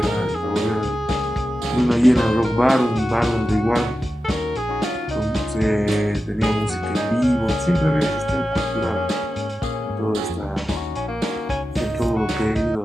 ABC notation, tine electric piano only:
X:1
M:4/4
L:1/16
Q:1/4=113
K:Ebdor
V:1 name="Tine electric piano"
[B,DA]2 z [B,D=GA]4 z [B,DA]6 z2 | [DEG]2 z [DEFG]4 z [DEG]6 z2 | [DEG]2 z [DEG]4 z [DEF]6 z2 | [B,DA]2 z [B,DA]4 z [B,DA]6 z2 |
[B,DA]2 z [B,DA]4 z [B,DA]6 z2 | [DEFG]3 z [DEFG]6 z6 |]